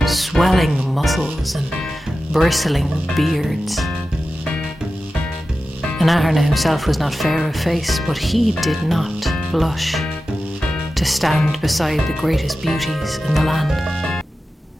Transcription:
0.01 fingered electric bass A#1, clean electric guitar D4 F4 A#4, accordion D4 F4 A#4, bombo low, high conga, high timbale, long guiro
0.35 fingered electric bass A#1, clean electric guitar D4 F4 A#4, accordion D4 F4 A#4, bombo low, high conga, high timbale, long guiro
0.52 fingered electric bass A#1, accordion D4 F4 A#4, clean electric guitar D4 F4 A#4, bombo low, high conga, high timbale, long guiro
1.03 fingered electric bass A#1, clean electric guitar D4 F4 A#4, accordion D4 F4 A#4, bombo low, high conga, high timbale, long guiro
1.38 fingered electric bass C2, bombo low, high conga, low conga, high timbale
1.55 bombo rim
1.72 clean electric guitar D#4 G4 C5, bombo rim, high conga, high timbale, short guiro
1.89 high timbale, short guiro
2.06 fingered electric bass D#2, high conga, low conga, high timbale, long guiro
2.40 fingered electric bass C2, clean electric guitar D#4 G4 C5, bombo low, bombo rim, high conga, low conga, high timbale, low timbale, short guiro
2.58 high timbale, short guiro
2.75 fingered electric bass F2, bombo low, high conga, high timbale, long guiro
2.92 bombo rim
3.09 clean electric guitar F4 G#4 C5, bombo rim, high conga, high timbale, short guiro
3.26 high timbale, short guiro
3.43 fingered electric bass G#2, high conga, low conga, high timbale, long guiro
3.77 fingered electric bass F2, clean electric guitar F4 G#4 C5, bombo low, bombo rim, high conga, high timbale, short guiro
3.95 high timbale, short guiro
4.12 fingered electric bass D#2, bombo low, high conga, high timbale, long guiro
4.46 clean electric guitar D#4 G4 A#4, bombo rim, high conga, high timbale, short guiro
4.63 high timbale, short guiro
4.81 fingered electric bass G2, high conga, low conga, high timbale, long guiro
5.15 fingered electric bass D#2, clean electric guitar D#4 G4 A#4, bombo low, bombo rim, high conga, high timbale, short guiro
5.32 high timbale, short guiro
5.49 fingered electric bass C2, bombo low, high conga, high timbale, long guiro
5.83 clean electric guitar D#4 G4 C5, bombo rim, high conga, high timbale, short guiro
6.01 high timbale, short guiro
6.18 fingered electric bass D#2, high conga, low conga, high timbale, long guiro
6.35 high timbale
6.52 fingered electric bass C2, clean electric guitar D#4 G4 C5, bombo low, bombo rim, high conga, low conga, short guiro
6.69 low timbale, short guiro
6.86 fingered electric bass C2, bombo low, high conga, low conga, high timbale, long guiro
7.20 clean electric guitar D#4 G4 C5, bombo rim, high conga, high timbale, short guiro
7.38 high timbale, short guiro
7.54 fingered electric bass D#2, high conga, low conga, high timbale, long guiro
7.88 fingered electric bass C2, clean electric guitar D#4 G4 C5, bombo low, bombo rim, high conga, high timbale, low timbale, short guiro
8.06 high timbale, short guiro
8.23 fingered electric bass F2, bombo low, high conga, low conga, high timbale, long guiro
8.56 clean electric guitar F4 G#4 C5, bombo rim, high conga, high timbale, short guiro
8.74 high timbale, short guiro
8.91 fingered electric bass G#2, high conga, low conga, high timbale, long guiro
9.25 fingered electric bass F2, clean electric guitar F4 G#4 C5, bombo low, bombo rim, high conga, high timbale, short guiro
9.43 high timbale, short guiro
9.60 fingered electric bass D#2, bombo low, high conga, low conga, high timbale, long guiro
9.94 clean electric guitar D#4 G4 A#4, bombo rim, high conga, high timbale, short guiro
10.11 high timbale, short guiro
10.28 fingered electric bass G2, high conga, low conga, high timbale, long guiro
10.62 fingered electric bass D#2, clean electric guitar D#4 G4 A#4, bombo low, bombo rim, high conga, low conga, high timbale, low timbale, short guiro
10.79 high timbale, short guiro
10.96 fingered electric bass C2, bombo low, high conga, high timbale, long guiro
11.30 clean electric guitar D#4 G4 C5, bombo rim, high conga, high timbale, short guiro
11.48 high timbale, short guiro
11.64 fingered electric bass D#2, high conga, low conga, high timbale, long guiro
11.98 fingered electric bass C2, clean electric guitar D#4 G4 C5, bombo low, bombo rim, high conga, low conga, high timbale, low timbale, short guiro
12.16 high timbale, short guiro
12.33 fingered electric bass C2, bombo low, cowbell, high conga, long guiro
12.50 bombo rim
12.66 clean electric guitar D#4 G4 C5, accordion G4 D5, bombo rim, high conga, short guiro
12.84 accordion C5 D#5, short guiro
13.01 fingered electric bass C2, cowbell, high conga, low conga, long guiro
13.19 accordion C5 D#5
13.35 fingered electric bass C2, clean electric guitar D#4 G4 C5, bombo low, bombo rim, high conga, low timbale, short guiro
13.52 accordion D#5 G5, short guiro
13.69 fingered electric bass F2, accordion F5 G#5, bombo low, cowbell, high conga, long guiro
13.87 bombo rim
14.04 clean electric guitar F4 G#4 C5, bombo rim, high conga, short guiro

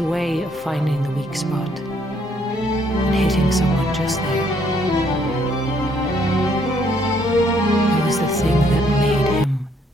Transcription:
Already playing: viola section G4
0.04 cello section C3, viola section E3, violin section C5
0.25 viola section G3
0.46 viola section C4
0.67 viola section E4
0.87 viola section C4
1.09 viola section G3
1.27 cello section D3 F3, viola section E3, french horn section F3, violin section F4
1.49 viola section G3
1.70 cello section C3 G3, french horn section G3, viola section C4, violin section G4
1.91 viola section E4
2.12 cello section B2 G#3, french horn section G#3, viola section C4, violin section G#4
2.34 viola section G3
2.53 double bass section C2, cello section A3, viola section A3, french horn section A3, violin section A4 E5
2.73 violin section G5
2.91 cello section G3, french horn section G3, violin section G4 C6
3.12 violin section D6
3.31 cello section F#3, french horn section F#3, violin section F#4 C6
3.52 violin section G5
3.71 double bass section G1, viola section E3, cello section E3, violin section E4 E5
3.77 french horn section E3
3.92 violin section G5
4.10 cello section G3, french horn section G3, violin section G4 C6
4.32 violin section D6
4.49 cello section F#3, violin section F#4 C6
4.53 french horn section F#3
4.72 violin section G5
4.88 double bass section C2, cello section E3, french horn section E3, viola section C4, violin section E4 E5
5.06 cello section D3, violin section D4 G5
5.13 french horn section D3
5.28 cello section B2, french horn section B2, violin section B3 C6
5.47 cello section C3, french horn section C3, violin section C4 D6
5.67 cello section D3, french horn section D3, violin section D4 C6
5.85 violin section G5
6.05 double bass section G1, cello section F#3, french horn section F#3, violin section F#4 E5
6.25 violin section G5
6.43 cello section G3, french horn section G3, violin section G4 C6
6.63 cello section B3, french horn section B3, violin section B4 D6
6.82 cello section A3, french horn section A3, violin section A4 C6
7.02 violin section G5
7.20 double bass section F2, viola section A#3, cello section A#3, french horn section A#3, violin section A#4 F5
7.39 violin section G#5
7.58 cello section G#3, french horn section G#3, violin section G#4 C6
7.78 violin section F6
7.97 cello section G3, violin section G4 C6
8.01 french horn section G3
8.16 violin section G#5
8.36 double bass section C2, cello section F3, french horn section F3, viola section G#3, violin section F4 F5
8.56 violin section G#5
8.73 cello section G#3, french horn section G#3, violin section G#4 C6
8.94 violin section F6
9.11 french horn section G3, cello section G3, violin section G4 C6
9.31 french horn section D#3, cello section D#3, violin section D#4 G#5

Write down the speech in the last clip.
way of finding the weak spot and hitting someone just there, it was the thing that made him